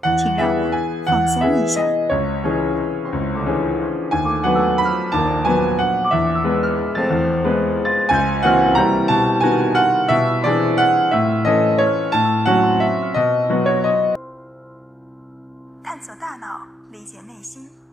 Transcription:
<<
  \new Staff \with { instrumentName = "Grand piano" } { \time 3/4 \key e \major \tempo 4 = 178 fis''4 e''4 gis''4 | fis''4 e''4 dis''4 | cis''2.~ | cis''2~ cis''8 r8 |
gis''4 fis''4 b''4 | a''4 gis''4 fis''4 | e''2.~ | e''2~ e''8 r8 |
gis''4 fis''4 ais''4 | a''4 gis''4 fis''4 | e''4 d''4 fis''4 | e''4 dis''4 cis''4 |
a''4 fis''4 e''4 | dis''4. cis''8 dis''4 | }
  \new Staff \with { instrumentName = "Grand piano" } { \time 3/4 \key e \major e,4 <e b gis'>2 | e,4 <e b gis'>2 | cis,4 <e cis' gis'>2 | cis,4 <e cis' gis'>2 |
dis,4 <fis b b'>2 | dis,4 <fis b b'>2 | e,4 <gis b b'>2 | e,4 <gis b b'>2 |
cis,4 <e ais fis'>2 | b,4 <dis b fis'>2 | b,4 <e d' gis'>2 | a,4 <e cis' a'>2 |
a,4 <fis cis' fis'>2 | b,4 <fis b fis'>2 | }
>>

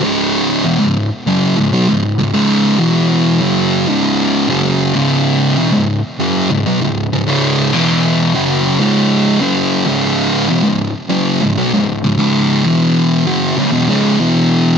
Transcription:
\new Staff \with { instrumentName = "Distorted electric guitar" } { \clef bass \time 4/4 \key cis \minor \tempo 4 = 97 <cis, gis, cis>4 <e, b,>16 <cis, gis,>8 r16 <fis, cis fis>8 <cis, gis,>16 <b, fis>16 <cis, gis,>8 <cis, gis,>16 <cis, gis, cis>16~ | <cis, gis, cis>8 <e, b, e>4 <fis, cis fis>8. <cis, gis, cis>4 <fis, cis fis>8. | <cis, gis, cis>4 <e, b,>16 <cis, gis,>8 r16 <fis, cis fis>8 <cis, gis,>16 <b, fis>16 <cis, gis,>8 <cis, gis,>16 <cis, gis, cis>16~ | <cis, gis, cis>8 <e, b, e>4 <fis, cis fis>8. <cis, gis, cis>4 <fis, cis fis>8. |
<cis, gis, cis>4 <e, b,>16 <cis, gis,>8 r16 <fis, cis fis>8 <cis, gis,>16 <b, fis>16 <cis, gis,>8 <cis, gis,>16 <cis, gis, cis>16~ | <cis, gis, cis>8 <e, b, e>4 <fis, cis fis>8 <cis, gis,>16 <e, b,>16 <cis, gis, cis>8 <e, b, e>4 | }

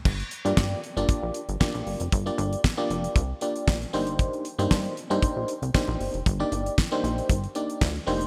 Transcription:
<<
  \new Staff \with { instrumentName = "FM electric piano" } { \time 4/4 \key g \minor \tempo 4 = 116 r8. <bes d' f' g' d''>8. r16 <bes d' f' g' d''>8. r8 <bes d' f' g' d''>8. r16 | r16 <bes d' f' g' d''>8. r16 <bes d' f' g' d''>8. r8 <bes d' f' g' d''>8. r16 <bes d' ees' g' c''>8~ | <bes d' ees' g' c''>8 r16 <bes d' ees' g' c''>8. r16 <bes d' ees' g' c''>8. r8 <bes d' ees' g' c''>8. r16 | r16 <bes d' ees' g' d''>8. r16 <bes d' ees' g' c''>8. r8 <bes d' ees' g' d''>8. r16 <bes d' ees' g' c''>8 | }
  \new Staff \with { instrumentName = "Analog synth bass" } { \clef bass \time 4/4 \key g \minor g,,8 r16 g,16 g,8 r16 g,,16 r16 bes,,16 r16 g,,16 r16 bes,,16 g,,16 f,,16 | g,,8 g,,8 r8 f,,8 c,8 r8 bes,,8 g,,8~ | g,,8 r16 g,16 g,8 r16 g,16 r16 bes,,16 r16 c,16 r16 bes,,16 g,,16 f,,16 | g,,8 g,,8 r8 bes,,8 g,,8 r8 d,8 f,,8 | }
  \new DrumStaff \with { instrumentName = "Drums" } \drummode { \time 4/4 <cymc bd>16 hh16 hh16 hh16 <bd sn>8 hh16 hh16 <hh bd>8 hh16 hh16 <bd sn>16 hh16 hho16 hh16 | <hh bd>16 hh16 hh16 hh16 <bd sn>8 hh16 hh16 <hh bd>8 hh16 hh16 <bd sn>16 hh16 hho16 hh16 | <hh bd>16 hh16 hh16 hh16 <bd sn>16 hh16 hh16 hh16 <hh bd>8 hh16 hh16 <bd sn>8 hho16 hh16 | <hh bd>8 hh16 hh16 <bd sn>8 hh16 hh16 <hh bd>16 hh16 hh16 hh16 <bd sn>16 hh16 hho16 hh16 | }
>>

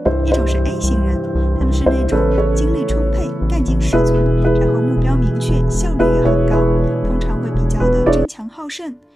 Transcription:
<<
  \new Staff \with { instrumentName = "Upright piano" } { \time 4/4 \key e \mixolydian \tempo 4 = 116 <e' g' c''>8 <e' g' c''>4. r4. <e' g' c''>8 | <cis' a' b'>8 <cis' a' cis''>4. r4. <e' gis' b'>8~ | <e' gis' b'>8 <e' gis' b'>4. r4. <e' gis' b'>8 | <e' gis' cis''>8 <e' gis' b'>4. r4 <b b'>8 <d' e' gis' cis'' d''>8 | }
  \new Staff \with { instrumentName = "Upright piano" } { \clef bass \time 4/4 \key e \mixolydian g,4. r2 r8 | r2. r8 b,8~ | b,4 r2 r8 b,8~ | b,4 r2. | }
  \new Staff \with { instrumentName = "Tonewheel organ" } { \time 4/4 \key e \mixolydian e'1 | b2.~ b8 r8 | r2. r8 d'8~ | d'1 | }
  \new Staff \with { instrumentName = "Tonewheel organ" } { \clef bass \time 4/4 \key e \mixolydian << { <c g g'>1 | <cis a>2.~ <cis a>8 <b, gis gis'>8~ | <b, gis gis'>1~ | <b, gis gis'>1 | } \\ { e1~ | e2.~ e8 e8~ | e1~ | e1 | } >> }
  \new Staff \with { instrumentName = "Analog synth bass" } { \clef bass \time 4/4 \key e \mixolydian c,4~ c,16 r16 c,8. r16 c,8 c,8 c,8 | a,,4~ a,,16 r16 a,,8. r16 a,,8 a,,8 e,,8~ | e,,4~ e,,16 r16 e,,8. r16 e,,8 e,,8 e,,8 | e,,4~ e,,16 r16 e,,8. r16 e,,8 e,,8 e,,8 | }
>>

